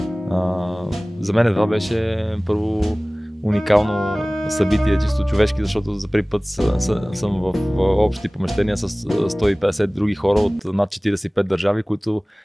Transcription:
Already playing: upright bass G#2, hollow-body jazz guitar F3
0.00 hollow-body jazz guitar C4 D#4
0.91 upright bass G2, snare, hi-hat pedal
1.56 hollow-body jazz guitar F3 C4 D#4
1.85 upright bass F2, brush sweep, snare
2.79 upright bass D#2, snare, hi-hat pedal
3.52 tenor saxophone D#4
3.76 upright bass D2, brush sweep, snare
3.84 tenor saxophone F4
4.15 tenor saxophone D#4
4.70 upright bass C2, snare, hi-hat pedal
4.78 tenor saxophone D#4
5.09 tenor saxophone D4
5.33 snare
5.64 upright bass G1, brush sweep, snare
6.58 upright bass B1, hollow-body jazz guitar F3 B3 D4, snare, hi-hat pedal
7.54 upright bass C2, hollow-body jazz guitar F3 A#3 D#4, brush sweep, snare
8.16 muted upright bass stroke, snare
8.48 upright bass A#1, snare, hi-hat pedal
9.09 hollow-body jazz guitar F3 A#3 D#4, snare
9.42 upright bass D2, brush sweep, snare
10.36 upright bass D#2, snare, hi-hat pedal

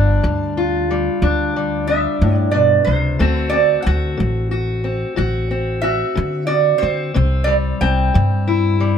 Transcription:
Already playing: upright bass G1, steel-string acoustic guitar G3 D4, resonator guitar played with a steel bar F5
0.23 upright bass D2, steel-string acoustic guitar G2
0.57 steel-string acoustic guitar F4
0.91 steel-string acoustic guitar G3
1.22 upright bass D2, steel-string acoustic guitar G2 D4
1.56 steel-string acoustic guitar G3
1.87 steel-string acoustic guitar D4, resonator guitar played with a steel bar E5
2.22 upright bass G2, steel-string acoustic guitar A2
2.34 resonator guitar played with a steel bar D5
2.51 steel-string acoustic guitar B2, resonator guitar played with a steel bar D5
2.85 upright bass C#2, steel-string acoustic guitar C3, resonator guitar played with a steel bar C5
3.19 upright bass D2, steel-string acoustic guitar D3 A3 C4 F#4
3.34 resonator guitar played with a steel bar B4
3.50 steel-string acoustic guitar C4, resonator guitar played with a steel bar D5
3.82 resonator guitar played with a steel bar F#5
3.86 upright bass D2, steel-string acoustic guitar F#4
4.17 upright bass A1, steel-string acoustic guitar D3
4.51 steel-string acoustic guitar F#4
4.84 steel-string acoustic guitar C4
5.16 upright bass A1, steel-string acoustic guitar D3 F#4
5.51 steel-string acoustic guitar C4
5.82 steel-string acoustic guitar F#4, resonator guitar played with a steel bar E5
6.15 steel-string acoustic guitar D3, upright bass D3
6.47 steel-string acoustic guitar F#4, resonator guitar played with a steel bar D5
6.78 steel-string acoustic guitar C4, resonator guitar played with a steel bar C5
6.83 upright bass D3
7.14 upright bass C2, steel-string acoustic guitar C3 C4
7.44 steel-string acoustic guitar G3, resonator guitar played with a steel bar D5
7.81 upright bass C2, steel-string acoustic guitar C4, resonator guitar played with a steel bar G5
8.14 upright bass G2, steel-string acoustic guitar C3
8.47 steel-string acoustic guitar E4
8.80 steel-string acoustic guitar G3

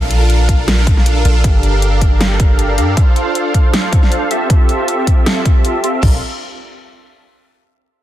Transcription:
Already playing: 808-style bass A#1, supersaw synth D4 F4 A4 A#4 F5
0.11 closed hi-hat
0.30 closed hi-hat
0.49 kick, closed hi-hat
0.68 snare, closed hi-hat
0.87 kick, closed hi-hat
0.97 snare
1.06 closed hi-hat
1.25 808-style bass A#1, supersaw synth D4 F4 A4 A#4 F5, closed hi-hat
1.44 808-style bass G1, supersaw synth D4 G4 A4 A#4 F5, kick, closed hi-hat
1.63 closed hi-hat
1.82 closed hi-hat
2.01 kick, closed hi-hat
2.21 snare, closed hi-hat
2.40 kick, closed hi-hat
2.59 closed hi-hat
2.78 808-style bass G2, supersaw synth D4 G4 A4 A#4 F5, closed hi-hat
2.97 supersaw synth D4 F4 A4 C5 F5, kick, closed hi-hat
3.16 closed hi-hat
3.35 closed hi-hat
3.54 kick, closed hi-hat
3.74 snare, closed hi-hat
3.93 kick, closed hi-hat
4.03 snare
4.12 closed hi-hat
4.31 supersaw synth C4 F4 G4 A4 E5, closed hi-hat
4.50 supersaw synth C4 G4 E5, kick, closed hi-hat
4.69 closed hi-hat
4.88 closed hi-hat
5.07 kick, closed hi-hat
5.26 snare, closed hi-hat
5.45 kick, closed hi-hat
5.65 closed hi-hat
5.84 supersaw synth C4 F4 G4 A4 E5, closed hi-hat
6.03 808-style bass A#1, supersaw synth D4 F4 A4 A#4 F5, kick, crash

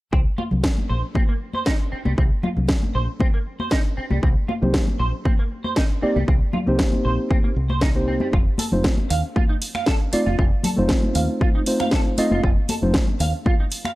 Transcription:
0.12 fingered electric bass C2, clean electric guitar C4, kick
0.38 clean electric guitar F4, high conga
0.51 fingered electric bass C2, low conga
0.64 kick, snare
0.78 high conga
0.89 fingered electric bass A#1, clean electric guitar C5
1.15 clean electric guitar C4, kick, high conga
1.29 clean electric guitar A#3
1.54 clean electric guitar C5, high conga
1.66 clean electric guitar D#4, kick, snare
1.92 clean electric guitar C4, muted fingered electric bass stroke
2.05 fingered electric bass C2, clean electric guitar G3, high conga
2.18 fingered electric bass C2, clean electric guitar C4, kick
2.43 clean electric guitar F4, high conga, low conga
2.57 fingered electric bass C2, low conga
2.69 kick, snare
2.83 high conga
2.95 fingered electric bass A#1, clean electric guitar C5
3.20 clean electric guitar C4, kick, high conga
3.34 clean electric guitar A#3
3.60 clean electric guitar C5, high conga
3.71 clean electric guitar D#4, kick, snare
3.97 clean electric guitar C4, muted fingered electric bass stroke
4.10 fingered electric bass C2, clean electric guitar G3, high conga
4.23 fingered electric bass C2, clean electric guitar C4, kick
4.48 clean electric guitar F4, high conga
4.62 fingered electric bass C2, reed electric piano A#3 C4 D#4 G4 C5, low conga
4.74 kick, snare
4.88 high conga
5.00 fingered electric bass A#1, clean electric guitar C5
5.25 clean electric guitar C4, kick, high conga
5.39 clean electric guitar A#3
5.64 clean electric guitar C5, high conga
5.76 clean electric guitar D#4, kick, snare
6.02 reed electric piano A#3 C4 D#4 G4 D5, clean electric guitar C4, muted fingered electric bass stroke
6.16 fingered electric bass C2, clean electric guitar G3, high conga
6.28 fingered electric bass C2, clean electric guitar C4, kick
6.53 clean electric guitar F4, high conga, low conga
6.66 fingered electric bass C2, reed electric piano A#3 C4 D#4 G4 C5, low conga
6.79 kick, snare
6.93 high conga
7.05 fingered electric bass A#1, clean electric guitar C5
7.30 clean electric guitar C4, kick, high conga
7.44 clean electric guitar A#3
7.56 fingered electric bass C2
7.70 clean electric guitar C5, high conga
7.81 clean electric guitar D#4, kick, snare
7.95 reed electric piano A#3 C4 D#4 G4 C5
8.08 clean electric guitar C4
8.20 clean electric guitar G3, high conga
8.33 fingered electric bass F1, clean electric guitar F4, kick
8.58 clean electric guitar A4, open hi-hat, high conga
8.72 fingered electric bass F1, reed electric piano A3 C4 D#4 F4 C5, low conga
8.84 kick, snare
8.97 high conga
9.10 fingered electric bass D#2, clean electric guitar F5, open hi-hat
9.36 clean electric guitar F4, kick, high conga
9.49 clean electric guitar D#4
9.62 open hi-hat
9.75 clean electric guitar F5, finger snap, high conga
9.86 clean electric guitar A4, kick, snare
10.13 reed electric piano A3 C4 D#4 F4 D5, clean electric guitar F4, muted fingered electric bass stroke, open hi-hat
10.26 fingered electric bass F1, clean electric guitar F4, high conga
10.39 fingered electric bass F1, clean electric guitar F4, kick
10.63 clean electric guitar A4, open hi-hat, high conga, low conga
10.77 fingered electric bass F1, reed electric piano A3 C4 D#4 F4 C5, low conga
10.89 kick, snare
11.03 high conga
11.15 fingered electric bass D#2, clean electric guitar F5, open hi-hat
11.41 clean electric guitar F4, kick, high conga
11.55 clean electric guitar D#4
11.66 reed electric piano A3 C4 D#4 F4 C5, open hi-hat
11.80 clean electric guitar F5, finger snap, high conga
11.91 clean electric guitar A4, kick, snare
12.18 reed electric piano A3 C4 D#4 F4 D#5, clean electric guitar F4, muted fingered electric bass stroke, open hi-hat
12.31 fingered electric bass F1, clean electric guitar F4, high conga
12.44 fingered electric bass F1, clean electric guitar F4, kick
12.69 clean electric guitar A4, open hi-hat, high conga
12.82 fingered electric bass F1, reed electric piano A3 C4 D#4 F4 C5, low conga
12.94 kick, snare
13.07 high conga
13.20 fingered electric bass D#2, clean electric guitar F5, open hi-hat
13.46 clean electric guitar F4, kick, high conga
13.60 clean electric guitar D#4
13.72 open hi-hat
13.85 clean electric guitar F5, finger snap, high conga

